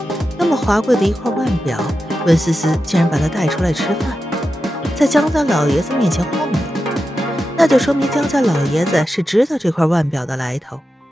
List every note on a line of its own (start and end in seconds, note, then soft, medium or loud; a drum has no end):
0.00 0.38 D#3 medium
0.00 0.39 G#3 medium
0.00 0.39 C4 medium
0.00 0.40 G4 loud
0.10 0.39 G#3 medium
0.10 0.39 D#4 medium
0.10 0.39 G4 medium
0.10 0.16 G#4 loud
0.10 0.39 C5 medium
0.10 0.39 G#5 medium
0.10 snare soft
0.10 closed hi-hat soft
0.15 closed hi-hat medium
0.20 0.26 D#4 medium
0.20 kick loud
0.20 closed hi-hat medium
0.31 closed hi-hat medium
0.39 1.43 D#3 medium
0.39 1.44 G#3 medium
0.39 0.60 G#3 medium
0.39 1.45 C4 medium
0.39 0.60 D#4 medium
0.39 0.60 G4 medium
0.39 0.48 G4 medium
0.39 1.45 G4 medium
0.39 0.60 C5 medium
0.39 0.60 G5 medium
0.39 snare medium
0.39 closed hi-hat medium
0.52 0.58 G#4 loud
0.62 0.92 G#3 medium
0.62 0.72 D#4 medium
0.62 0.92 D#4 medium
0.62 0.92 G4 medium
0.62 0.92 C5 medium
0.62 0.92 A#5 medium
0.62 kick loud
0.62 snare medium
0.62 closed hi-hat medium
0.84 0.90 G4 medium
0.84 closed hi-hat medium
0.94 1.23 G#3 medium
0.94 1.23 D#4 medium
0.94 1.23 G4 medium
0.94 1.00 G#4 loud
0.94 1.23 C5 medium
0.94 1.23 G5 medium
0.94 snare soft
0.94 closed hi-hat soft
0.99 closed hi-hat medium
1.05 1.14 D#4 medium
1.05 kick medium
1.05 closed hi-hat medium
1.15 closed hi-hat medium
1.26 1.44 G#3 medium
1.26 1.45 D#4 medium
1.26 1.32 G4 medium
1.26 1.45 G4 medium
1.26 1.45 C5 medium
1.26 1.45 G5 medium
1.26 closed hi-hat medium
1.36 1.43 G#4 loud
1.45 2.07 D#3 medium
1.45 2.07 G#3 medium
1.45 1.76 G#3 medium
1.45 2.08 C4 medium
1.45 1.56 D#4 medium
1.45 1.76 D#4 medium
1.45 1.76 G4 medium
1.45 1.76 C5 medium
1.45 1.76 G5 medium
1.45 kick loud
1.45 snare medium
1.45 closed hi-hat medium
1.49 2.09 G4 medium
1.68 1.77 G4 loud
1.68 closed hi-hat medium
1.79 2.08 G#3 medium
1.79 2.08 D#4 medium
1.79 2.08 G4 medium
1.79 1.85 G#4 loud
1.79 2.08 C5 medium
1.79 2.08 G#5 loud
1.79 snare soft
1.79 closed hi-hat soft
1.84 closed hi-hat medium
1.89 1.95 D#4 medium
1.89 kick loud
1.89 closed hi-hat medium
2.00 closed hi-hat medium
2.08 3.12 D#3 medium
2.08 3.13 G#3 medium
2.08 2.29 G#3 medium
2.08 3.14 C4 medium
2.08 2.29 D#4 medium
2.08 2.29 G4 medium
2.08 2.17 G4 medium
2.08 3.14 G4 medium
2.08 2.29 C5 medium
2.08 2.29 G5 loud
2.08 snare medium
2.08 closed hi-hat medium
2.21 2.27 G#4 loud
2.31 2.61 G#3 medium
2.31 2.61 D#4 medium
2.31 2.41 D#4 medium
2.31 2.61 G4 medium
2.31 2.61 C5 medium
2.31 2.61 A#5 medium
2.31 kick medium
2.31 snare medium
2.31 closed hi-hat medium
2.53 2.59 G4 medium
2.53 closed hi-hat medium
2.63 2.92 G#3 medium
2.63 2.92 D#4 medium
2.63 2.92 G4 medium
2.63 2.69 G#4 loud
2.63 2.92 C5 medium
2.63 2.92 G5 medium
2.63 closed hi-hat soft
2.69 closed hi-hat medium
2.74 2.83 D#4 medium
2.74 kick loud
2.74 closed hi-hat medium
2.84 closed hi-hat medium
2.95 3.13 G#3 medium
2.95 3.13 D#4 medium
2.95 3.13 G4 medium
2.95 3.01 G4 medium
2.95 3.13 C5 medium
2.95 3.13 G5 medium
2.95 snare medium
2.95 closed hi-hat medium
3.06 3.12 G#4 loud
3.14 3.76 D#3 medium
3.14 3.77 A#3 medium
3.14 3.45 A#3 medium
3.14 3.77 C#4 medium
3.14 3.25 D#4 medium
3.14 3.45 D#4 medium
3.14 3.45 G#4 medium
3.14 3.45 C#5 medium
3.14 3.45 F5 medium
3.14 kick loud
3.14 snare medium
3.14 closed hi-hat medium
3.18 3.78 F4 loud
3.37 3.46 F4 loud
3.37 closed hi-hat medium
3.48 3.77 A#3 medium
3.48 3.77 D#4 medium
3.48 3.77 G#4 medium
3.48 3.54 G#4 loud
3.48 3.77 C#5 medium
3.48 3.77 G#5 medium
3.48 closed hi-hat soft
3.53 closed hi-hat medium
3.58 3.64 D#4 medium
3.58 kick medium
3.58 closed hi-hat medium
3.69 closed hi-hat medium
3.77 4.81 D#3 medium
3.77 4.82 A#3 medium
3.77 3.98 A#3 medium
3.77 4.83 C#4 medium
3.77 3.98 D#4 medium
3.77 3.86 F4 medium
3.77 3.98 G#4 medium
3.77 3.98 C#5 medium
3.77 3.98 F5 loud
3.77 snare medium
3.77 closed hi-hat medium
3.81 4.83 F4 medium
3.90 3.96 G#4 loud
4.00 4.30 A#3 medium
4.00 4.30 D#4 medium
4.00 4.10 D#4 medium
4.00 4.30 G#4 medium
4.00 4.30 C#5 medium
4.00 4.30 A#5 medium
4.00 kick loud
4.00 snare medium
4.00 closed hi-hat medium
4.22 4.28 F4 medium
4.22 closed hi-hat medium
4.32 4.61 A#3 medium
4.32 4.61 D#4 medium
4.32 4.61 G#4 medium
4.32 4.38 G#4 loud
4.32 4.61 C#5 medium
4.32 4.61 F5 medium
4.32 snare medium
4.32 closed hi-hat soft
4.37 closed hi-hat medium
4.43 4.52 D#4 medium
4.43 kick medium
4.43 closed hi-hat medium
4.53 closed hi-hat medium
4.64 4.82 A#3 medium
4.64 4.82 D#4 medium
4.64 4.70 F4 medium
4.64 4.82 G#4 medium
4.64 4.82 C#5 medium
4.64 4.82 F5 medium
4.64 snare medium
4.64 closed hi-hat medium
4.75 4.81 G#4 loud
4.83 5.45 D#3 medium
4.83 5.46 A#3 medium
4.83 5.14 A#3 medium
4.83 5.46 C#4 medium
4.83 5.14 D#4 medium
4.83 4.94 D#4 medium
4.83 5.14 G#4 medium
4.83 5.14 C#5 medium
4.83 5.14 F5 medium
4.83 kick medium
4.83 snare medium
4.83 closed hi-hat medium
4.87 5.47 F4 loud
5.06 5.15 F4 loud
5.06 closed hi-hat medium
5.17 5.46 A#3 medium
5.17 5.46 D#4 medium
5.17 5.23 G#4 loud
5.17 5.46 G#4 medium
5.17 5.46 C#5 medium
5.17 5.46 G#5 medium
5.17 snare medium
5.17 closed hi-hat soft
5.22 closed hi-hat medium
5.27 5.33 D#4 medium
5.27 kick loud
5.27 closed hi-hat medium
5.38 closed hi-hat medium
5.46 6.30 D#3 medium
5.46 6.30 A#3 medium
5.46 5.67 A#3 medium
5.46 6.31 C#4 medium
5.46 5.67 D#4 medium
5.46 5.55 F4 medium
5.46 6.32 F4 medium
5.46 5.67 G#4 medium
5.46 5.67 C#5 medium
5.46 5.67 F5 loud
5.46 snare medium
5.46 closed hi-hat medium
5.59 5.65 G#4 loud
5.69 5.89 A#3 medium
5.69 5.79 D#4 medium
5.69 5.89 D#4 medium
5.69 5.89 G#4 medium
5.69 5.89 C#5 medium
5.69 5.89 A#5 medium
5.69 kick medium
5.69 snare medium
5.69 closed hi-hat medium
5.91 6.09 A#3 medium
5.91 6.09 D#4 medium
5.91 5.94 G#4 medium
5.91 6.09 G#4 medium
5.91 6.09 C#5 medium
5.91 6.09 D#5 loud
5.91 closed hi-hat medium
6.01 6.07 F4 medium
6.01 closed hi-hat soft
6.07 closed hi-hat medium
6.12 6.20 A#3 medium
6.12 6.15 D#4 loud
6.12 6.20 D#4 medium
6.12 6.20 G#4 medium
6.12 6.20 C#5 medium
6.12 6.20 D#5 loud
6.12 kick loud
6.12 closed hi-hat medium
6.22 6.30 A#3 medium
6.22 6.30 D#4 medium
6.22 6.30 G#4 medium
6.22 6.30 C#5 medium
6.22 6.30 A#5 loud
6.22 closed hi-hat medium
6.32 6.51 D#3 medium
6.32 6.51 A#3 medium
6.32 6.52 A#3 medium
6.32 6.52 C#4 medium
6.32 6.37 D#4 medium
6.32 6.52 D#4 medium
6.32 6.52 G#4 medium
6.32 6.52 C#5 medium
6.32 6.52 G#5 loud
6.32 snare medium
6.32 closed hi-hat medium
6.44 6.47 G#4 medium
6.52 7.14 C#3 medium
6.52 7.14 G#3 medium
6.52 6.83 A#3 medium
6.52 7.15 A#3 medium
6.52 6.63 F4 medium
6.52 6.83 F4 medium
6.52 6.83 G#4 medium
6.52 6.83 C#5 medium
6.52 6.83 F5 medium
6.52 kick loud
6.52 snare medium
6.52 closed hi-hat medium
6.52 riser medium
6.56 7.16 F4 loud
6.75 6.84 G#4 loud
6.75 snare medium
6.75 closed hi-hat medium
6.86 7.15 A#3 medium
6.86 7.15 F4 medium
6.86 7.15 G#4 medium
6.86 6.92 A#4 loud
6.86 7.15 C#5 medium
6.86 7.15 G5 medium
6.86 closed hi-hat soft
6.91 closed hi-hat medium
6.96 7.02 F4 medium
6.96 kick loud
6.96 snare medium
6.96 closed hi-hat medium
7.07 closed hi-hat medium
7.15 8.19 C#3 medium
7.15 8.20 G#3 medium
7.15 7.36 A#3 medium
7.15 8.21 A#3 medium
7.15 7.36 F4 medium
7.15 7.24 G#4 medium
7.15 7.36 G#4 medium
7.15 7.36 C#5 medium
7.15 7.36 F5 loud
7.15 snare medium
7.15 closed hi-hat medium
7.19 8.21 F4 medium
7.28 7.34 A#4 loud
7.38 7.68 A#3 medium
7.38 7.48 F4 medium
7.38 7.68 F4 medium
7.38 7.68 G#4 medium
7.38 7.68 C#5 medium
7.38 7.68 G#5 medium
7.38 kick loud
7.38 snare medium
7.38 closed hi-hat medium
7.60 7.66 G#4 medium
7.60 snare medium
7.60 closed hi-hat medium
7.70 7.99 A#3 medium
7.70 7.99 F4 medium
7.70 7.99 G#4 medium
7.70 7.76 A#4 loud
7.70 7.99 C#5 medium
7.70 7.99 F5 medium
7.70 closed hi-hat soft
7.76 closed hi-hat medium
7.81 7.90 F4 medium
7.81 kick loud
7.81 snare medium
7.81 closed hi-hat medium
7.91 closed hi-hat medium
8.02 8.21 A#3 medium
8.02 8.21 F4 medium
8.02 8.08 G#4 medium
8.02 8.21 G#4 medium
8.02 8.21 C#5 medium
8.02 8.21 F5 medium
8.02 snare medium
8.02 open hi-hat medium
8.12 8.19 A#4 loud
8.21 8.83 C#3 medium
8.21 8.84 G#3 medium
8.21 8.52 A#3 medium
8.21 8.84 A#3 medium
8.21 8.32 F4 medium
8.21 8.52 F4 medium
8.21 8.85 F4 loud
8.21 8.52 G#4 medium
8.21 8.52 C#5 medium
8.21 8.52 F5 medium
8.21 kick loud
8.21 snare medium
8.21 closed hi-hat medium
8.44 8.53 G#4 loud
8.44 snare medium
8.44 closed hi-hat medium
8.55 8.84 A#3 medium
8.55 8.84 F4 medium
8.55 8.84 G#4 medium
8.55 8.61 A#4 loud
8.55 8.84 C#5 medium
8.55 8.84 G5 medium
8.55 closed hi-hat soft
8.60 closed hi-hat medium
8.65 8.71 F4 medium
8.65 kick loud
8.65 snare medium
8.65 closed hi-hat medium
8.76 closed hi-hat medium
8.84 9.03 C#3 medium
8.84 9.03 G#3 medium
8.84 9.03 A#3 medium
8.84 9.03 F4 medium
8.84 8.93 G#4 medium
8.84 9.03 G#4 medium
8.84 9.03 C#5 medium
8.84 9.03 F5 loud
8.84 snare medium
8.84 closed hi-hat medium
8.88 9.03 F4 medium
8.97 9.03 A#4 loud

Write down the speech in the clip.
那么华贵的一块腕表，温思思竟然把它带出来吃饭，在江家老爷子面前晃悠，那就说明江家老爷子是知道这块腕表的来头，